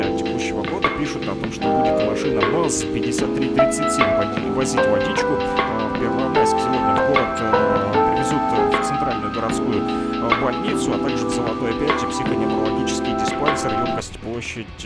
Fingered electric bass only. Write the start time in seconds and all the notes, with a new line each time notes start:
Already playing: D2
1.22 D2
1.61 F2
7.54 D2
7.93 F2
9.50 F#1
10.69 A1
12.27 D2
13.85 A1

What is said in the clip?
текущего года пишут о том, что будет машина МАЗ-5337 возить воду водичку. А, в Первомайск сегодня в город э, привезут в центральную городскую э, больницу, а также в Золотой 5 психоневрологический диспансер, емкость площадь...